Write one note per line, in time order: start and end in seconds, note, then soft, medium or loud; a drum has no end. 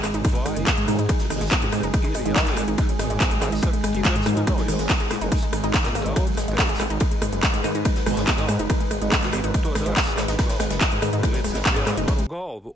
0.00 0.11 G#1 loud
0.00 12.27 G#3 medium
0.00 0.09 G#3 loud
0.00 6.56 G#4 medium
0.00 cross-stick medium
0.00 clap soft
0.00 open hi-hat medium
0.00 ride medium
0.14 0.22 G#1 medium
0.14 0.18 D#4 loud
0.14 closed hi-hat medium
0.24 0.30 D#4 medium
0.24 kick loud
0.24 cross-stick medium
0.24 closed hi-hat loud
0.24 ride medium
0.35 0.39 G#3 medium
0.35 closed hi-hat medium
0.46 0.54 G#1 medium
0.46 0.49 G#3 loud
0.46 cross-stick medium
0.46 open hi-hat loud
0.46 ride medium
0.56 0.64 F#1 medium
0.56 0.62 G#3 medium
0.56 closed hi-hat medium
0.66 0.70 G#3 medium
0.66 kick loud
0.66 cross-stick medium
0.66 snare loud
0.66 clap loud
0.66 closed hi-hat loud
0.66 ride medium
0.78 0.85 G#2 medium
0.78 0.83 G#3 medium
0.78 closed hi-hat medium
0.88 0.96 G#2 loud
0.88 0.98 D#3 loud
0.88 0.98 G#3 medium
0.88 0.91 G#3 medium
0.88 0.98 D#4 loud
0.88 cross-stick medium
0.88 open hi-hat loud
0.88 ride medium
0.99 1.06 G#2 medium
0.99 1.02 D#4 loud
0.99 closed hi-hat medium
1.09 1.13 G#3 medium
1.09 kick loud
1.09 cross-stick medium
1.09 closed hi-hat loud
1.09 ride medium
1.09 ride loud
1.20 1.25 F#3 medium
1.20 snare soft
1.20 closed hi-hat medium
1.30 1.38 G#1 loud
1.30 1.46 D#3 medium
1.30 1.46 G#3 medium
1.30 1.34 G#3 loud
1.30 1.46 D#4 medium
1.30 cross-stick medium
1.30 open hi-hat loud
1.30 open hi-hat medium
1.41 1.49 G#1 medium
1.41 1.46 G#3 loud
1.41 snare soft
1.41 closed hi-hat medium
1.50 1.57 B3 medium
1.50 kick loud
1.50 cross-stick medium
1.50 snare loud
1.50 clap loud
1.50 closed hi-hat loud
1.50 ride medium
1.62 1.70 G#2 medium
1.62 1.66 G#4 loud
1.62 closed hi-hat medium
1.62 ride medium
1.72 1.80 G#2 loud
1.72 1.78 G#3 loud
1.72 cross-stick medium
1.72 open hi-hat loud
1.72 ride medium
1.83 1.91 F#1 medium
1.83 1.87 D#4 loud
1.83 closed hi-hat medium
1.94 1.99 D#4 medium
1.94 kick loud
1.94 cross-stick medium
1.94 closed hi-hat loud
1.94 ride medium
2.04 2.08 G#3 medium
2.04 closed hi-hat medium
2.14 2.23 G#1 medium
2.14 2.18 G#3 loud
2.14 cross-stick medium
2.14 open hi-hat loud
2.14 ride medium
2.25 2.33 G#1 medium
2.25 2.35 D#3 medium
2.25 2.35 G#3 medium
2.25 2.31 G#3 medium
2.25 2.35 D#4 medium
2.25 closed hi-hat medium
2.36 2.39 G#3 medium
2.36 kick loud
2.36 cross-stick medium
2.36 snare loud
2.36 clap loud
2.36 closed hi-hat loud
2.36 ride medium
2.47 2.54 G#1 medium
2.47 2.52 G#3 medium
2.47 snare medium
2.47 clap soft
2.47 closed hi-hat medium
2.56 2.65 G#1 medium
2.56 2.60 G#3 medium
2.56 cross-stick medium
2.56 open hi-hat loud
2.56 ride medium
2.68 2.75 G#1 medium
2.68 2.71 D#4 loud
2.68 closed hi-hat medium
2.78 2.82 G#3 medium
2.78 kick loud
2.78 cross-stick medium
2.78 closed hi-hat medium
2.78 ride medium
2.89 2.94 F#3 medium
2.89 closed hi-hat medium
2.99 3.07 G#1 loud
2.99 3.03 G#3 loud
2.99 cross-stick medium
2.99 snare soft
2.99 open hi-hat loud
2.99 ride medium
3.10 3.18 G#1 medium
3.10 3.16 G#3 loud
3.10 closed hi-hat medium
3.20 3.26 B3 medium
3.20 kick loud
3.20 cross-stick medium
3.20 snare loud
3.20 clap loud
3.20 closed hi-hat loud
3.20 ride medium
3.31 3.39 G#1 medium
3.31 3.35 G#4 loud
3.31 closed hi-hat medium
3.41 3.49 G#1 loud
3.41 3.47 G#3 loud
3.41 cross-stick medium
3.41 clap soft
3.41 open hi-hat loud
3.41 ride medium
3.52 3.60 G#1 medium
3.52 3.56 D#4 loud
3.52 closed hi-hat medium
3.63 3.68 D#4 medium
3.63 kick loud
3.63 cross-stick medium
3.63 closed hi-hat loud
3.63 ride medium
3.73 3.77 G#3 medium
3.73 closed hi-hat medium
3.84 3.92 G#1 loud
3.84 3.87 G#3 loud
3.84 cross-stick medium
3.84 open hi-hat loud
3.84 ride medium
3.94 4.02 F#1 medium
3.94 4.00 G#3 medium
3.94 closed hi-hat medium
4.04 4.08 G#3 medium
4.04 kick loud
4.04 cross-stick medium
4.04 snare loud
4.04 clap loud
4.04 closed hi-hat loud
4.04 ride medium
4.15 4.23 G#2 medium
4.15 4.21 G#3 medium
4.15 closed hi-hat medium
4.26 4.34 G#2 medium
4.26 4.36 D#3 loud
4.26 4.36 G#3 medium
4.26 4.29 G#3 medium
4.26 4.36 D#4 loud
4.26 cross-stick loud
4.26 open hi-hat loud
4.26 ride medium
4.37 4.44 G#2 medium
4.37 4.40 D#4 loud
4.37 closed hi-hat medium
4.47 4.51 G#3 medium
4.47 kick loud
4.47 cross-stick medium
4.47 closed hi-hat medium
4.47 ride medium
4.58 4.63 F#3 medium
4.58 snare soft
4.58 closed hi-hat soft
4.68 4.76 G#1 loud
4.68 4.84 D#3 medium
4.68 4.84 G#3 medium
4.68 4.72 G#3 loud
4.68 4.84 D#4 medium
4.68 cross-stick medium
4.68 open hi-hat loud
4.68 open hi-hat medium
4.79 4.87 G#1 medium
4.79 4.85 G#3 loud
4.79 snare medium
4.79 closed hi-hat medium
4.89 4.95 B3 medium
4.89 kick loud
4.89 cross-stick medium
4.89 snare loud
4.89 clap loud
4.89 closed hi-hat medium
4.89 ride medium
5.00 5.08 G#2 medium
5.00 5.04 G#4 loud
5.00 closed hi-hat medium
5.00 ride soft
5.10 5.18 G#2 loud
5.10 5.16 G#3 loud
5.10 cross-stick loud
5.10 open hi-hat loud
5.10 ride medium
5.21 5.29 F#1 medium
5.21 5.25 D#4 loud
5.21 closed hi-hat medium
5.32 5.37 D#4 medium
5.32 kick loud
5.32 cross-stick medium
5.32 closed hi-hat medium
5.32 ride medium
5.43 5.46 G#3 medium
5.43 closed hi-hat medium
5.53 5.61 G#1 medium
5.53 5.59 D#4 medium
5.53 cross-stick loud
5.53 open hi-hat loud
5.53 ride medium
5.64 5.71 G#1 medium
5.64 5.73 D#3 medium
5.64 5.73 G#3 medium
5.64 5.73 D#4 medium
5.64 5.69 D#4 loud
5.64 closed hi-hat medium
5.74 5.82 G#3 medium
5.74 kick loud
5.74 cross-stick loud
5.74 snare loud
5.74 clap loud
5.74 closed hi-hat loud
5.74 ride medium
5.84 5.92 G#1 medium
5.84 5.93 A#3 medium
5.84 snare medium
5.84 clap soft
5.84 closed hi-hat medium
5.95 6.03 G#1 loud
5.95 6.01 A#3 loud
5.95 cross-stick medium
5.95 open hi-hat loud
5.95 ride medium
6.06 6.13 G#1 medium
6.06 6.11 G#3 medium
6.06 closed hi-hat medium
6.16 6.20 G#3 medium
6.16 kick loud
6.16 cross-stick medium
6.16 closed hi-hat medium
6.16 ride medium
6.27 6.32 F#3 medium
6.27 closed hi-hat soft
6.37 6.45 G#1 loud
6.37 6.41 G#3 loud
6.37 cross-stick medium
6.37 snare soft
6.37 open hi-hat loud
6.37 ride medium
6.48 6.56 G#1 medium
6.48 6.53 G#3 loud
6.48 closed hi-hat medium
6.54 12.27 B4 medium
6.58 6.64 B3 medium
6.58 kick loud
6.58 cross-stick medium
6.58 snare loud
6.58 clap loud
6.58 closed hi-hat medium
6.58 ride medium
6.69 6.77 G#1 medium
6.69 6.72 G#4 loud
6.69 closed hi-hat medium
6.80 6.88 G#1 loud
6.80 6.85 G#3 loud
6.80 cross-stick loud
6.80 clap soft
6.80 open hi-hat loud
6.80 ride medium
6.90 6.98 G#1 medium
6.90 6.94 D#4 loud
6.90 closed hi-hat medium
7.00 7.06 D#4 medium
7.00 kick loud
7.00 cross-stick medium
7.00 closed hi-hat medium
7.00 ride medium
7.11 7.15 G#3 medium
7.11 closed hi-hat medium
7.22 7.30 G#1 medium
7.22 7.25 G#3 loud
7.22 cross-stick loud
7.22 open hi-hat loud
7.22 ride medium
7.33 7.40 F#1 medium
7.33 7.38 G#3 medium
7.33 closed hi-hat medium
7.43 7.46 G#3 medium
7.43 kick loud
7.43 cross-stick loud
7.43 snare loud
7.43 clap loud
7.43 closed hi-hat medium
7.43 ride medium
7.54 7.61 G#2 medium
7.54 7.59 G#3 medium
7.54 closed hi-hat soft
7.64 7.72 G#2 medium
7.64 7.74 D#3 loud
7.64 7.74 G#3 medium
7.64 7.68 G#3 medium
7.64 7.74 D#4 loud
7.64 cross-stick medium
7.64 open hi-hat medium
7.64 ride medium
7.75 7.82 G#2 medium
7.75 7.78 D#4 loud
7.75 closed hi-hat medium
7.85 7.89 G#3 medium
7.85 kick loud
7.85 cross-stick loud
7.85 closed hi-hat medium
7.85 ride medium
7.96 8.01 F#3 medium
7.96 snare soft
7.96 closed hi-hat soft
8.06 8.14 G#1 loud
8.06 8.22 D#3 medium
8.06 8.22 G#3 medium
8.06 8.10 G#3 loud
8.06 8.22 D#4 medium
8.06 cross-stick loud
8.06 open hi-hat loud
8.06 open hi-hat medium
8.16 8.25 G#1 medium
8.16 8.23 G#3 loud
8.16 snare medium
8.16 closed hi-hat medium
8.27 8.33 B3 medium
8.27 kick loud
8.27 cross-stick medium
8.27 snare loud
8.27 clap loud
8.27 closed hi-hat medium
8.27 ride medium
8.38 8.46 G#2 medium
8.38 8.42 G#4 loud
8.38 closed hi-hat soft
8.38 ride soft
8.48 8.56 G#2 loud
8.48 8.54 G#3 loud
8.48 cross-stick loud
8.48 open hi-hat medium
8.48 ride medium
8.59 8.67 F#1 medium
8.59 8.63 D#4 loud
8.59 closed hi-hat medium
8.70 8.75 D#4 medium
8.70 kick loud
8.70 cross-stick loud
8.70 closed hi-hat medium
8.70 ride medium
8.80 8.84 G#3 medium
8.80 closed hi-hat medium
8.91 8.99 G#1 medium
8.91 8.94 G#3 loud
8.91 cross-stick medium
8.91 open hi-hat loud
8.91 ride medium
9.02 9.09 G#1 medium
9.02 9.11 D#3 medium
9.02 9.07 G#3 medium
9.02 9.11 G#3 medium
9.02 9.11 D#4 medium
9.02 closed hi-hat medium
9.12 kick loud
9.12 cross-stick loud
9.12 snare loud
9.12 clap loud
9.12 closed hi-hat medium
9.12 ride medium
9.23 9.30 G#1 medium
9.23 9.28 G#3 medium
9.23 snare medium
9.23 clap soft
9.23 closed hi-hat medium
9.32 9.41 G#1 loud
9.32 9.36 G#3 medium
9.32 cross-stick loud
9.32 open hi-hat loud
9.32 ride medium
9.44 9.52 G#1 medium
9.44 9.47 D#4 loud
9.44 closed hi-hat medium
9.54 9.58 G#3 medium
9.54 kick loud
9.54 cross-stick medium
9.54 closed hi-hat medium
9.54 ride medium
9.65 9.70 F#3 medium
9.65 closed hi-hat medium
9.75 9.83 G#1 loud
9.75 9.79 G#3 loud
9.75 cross-stick loud
9.75 snare soft
9.75 open hi-hat loud
9.75 ride medium
9.86 9.94 G#1 medium
9.86 9.91 G#3 loud
9.86 closed hi-hat medium
9.96 10.02 B3 medium
9.96 kick loud
9.96 cross-stick medium
9.96 snare loud
9.96 clap loud
9.96 closed hi-hat medium
9.96 ride medium
10.07 10.15 G#1 medium
10.07 10.10 G#4 loud
10.07 closed hi-hat medium
10.17 10.26 G#1 loud
10.17 10.23 G#3 loud
10.17 cross-stick medium
10.17 snare loud
10.17 clap soft
10.17 open hi-hat medium
10.17 ride medium
10.28 10.36 G#1 medium
10.28 10.32 D#4 loud
10.28 snare loud
10.28 closed hi-hat medium
10.28 ride medium
10.39 10.44 D#4 medium
10.39 kick loud
10.39 cross-stick loud
10.39 snare loud
10.39 closed hi-hat medium
10.39 ride medium
10.49 10.53 G#3 medium
10.49 snare loud
10.49 closed hi-hat medium
10.49 ride medium
10.60 10.68 G#1 loud
10.60 10.63 G#3 loud
10.60 cross-stick loud
10.60 snare loud
10.60 open hi-hat loud
10.60 ride medium
10.70 10.78 F#1 medium
10.70 10.76 G#3 medium
10.70 snare loud
10.70 closed hi-hat medium
10.70 ride medium
10.81 10.84 G#3 medium
10.81 kick loud
10.81 cross-stick medium
10.81 snare loud
10.81 clap loud
10.81 closed hi-hat loud
10.81 ride medium
10.92 10.99 G#2 medium
10.92 10.97 G#3 medium
10.92 closed hi-hat medium
11.02 11.10 G#2 loud
11.02 11.12 D#3 loud
11.02 11.05 G#3 medium
11.02 11.12 G#3 medium
11.02 11.12 D#4 loud
11.02 cross-stick medium
11.02 open hi-hat medium
11.02 ride medium
11.13 11.21 G#2 medium
11.13 11.16 D#4 loud
11.13 closed hi-hat medium
11.23 11.27 G#3 medium
11.23 kick loud
11.23 cross-stick medium
11.23 closed hi-hat medium
11.23 ride medium
11.23 ride loud
11.34 11.39 F#3 medium
11.34 snare soft
11.34 closed hi-hat medium
11.44 11.52 G#1 medium
11.44 11.48 G#3 loud
11.44 cross-stick medium
11.44 open hi-hat medium
11.44 open hi-hat loud
11.55 11.63 G#1 medium
11.55 11.61 G#3 loud
11.55 snare medium
11.55 closed hi-hat medium
11.65 11.71 B3 medium
11.65 kick loud
11.65 cross-stick medium
11.65 snare loud
11.65 clap loud
11.65 closed hi-hat medium
11.65 ride loud
11.65 ride medium
11.76 11.84 G#2 medium
11.76 11.80 G#4 loud
11.76 closed hi-hat medium
11.76 ride soft
11.87 11.95 G#2 loud
11.87 11.92 G#3 loud
11.87 cross-stick medium
11.87 clap soft
11.87 open hi-hat medium
11.87 ride medium
11.97 12.05 F#1 medium
11.97 12.01 D#4 loud
11.97 closed hi-hat medium
12.08 12.13 D#4 medium
12.08 kick loud
12.08 cross-stick medium
12.08 closed hi-hat loud
12.08 ride medium
12.08 ride loud
12.19 12.22 G#3 medium
12.19 closed hi-hat medium